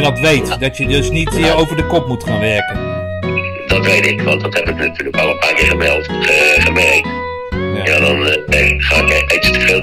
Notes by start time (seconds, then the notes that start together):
Already playing: B1 B2 F#3 A#3 D#4 F#4 D#5
0.36 B2 F#3 A#3 D#4 F#4
0.83 F#1 B2 F#3 A#3 D#4 F#4
1.27 B2 F#3 A4
1.32 A#3 D#4 F#4 A#4
1.63 B4
1.78 E2 E3 B3 D#4 G#4
2.09 A#4
2.26 E3 B3 D#4 G#4 D#5
2.59 F#5
2.70 D5
2.74 F#2 B2 E3 B3 C#4 F#4 D#5
3.22 B2 E3 B3 C#4 F#4 C#5
3.69 G#2 D#3 F#3 B3 D#4 G#4 B4
4.18 D#3 F#3 B3 D#4 G#4
4.65 E2 E3 B3 E4 G#4
5.13 E3 B3 E4 G#4 C#5
5.45 B4
5.61 D#2 D#3 F#3 B3 D#4 A#4
6.08 D#3 F#3 B3 D#4 G#4 A#4
6.40 F#4
6.56 E2 E3 B3 C#4 G#4 A#4
7.04 E3 B3 C#4 G#4 B4
7.52 F#2 C#3 F#3 A#3 C#4 F#4 C#5
8.00 C#3 F#3 A#3 C#4 F#4
8.17 B4
8.47 C#2 C#3 F#3 A#3 C#4 F#4
8.95 C#3 F#3 A#3 C#4 F#4 C#5
9.28 D#5
9.43 B1 B2 F#3 A#3 D#4 F#4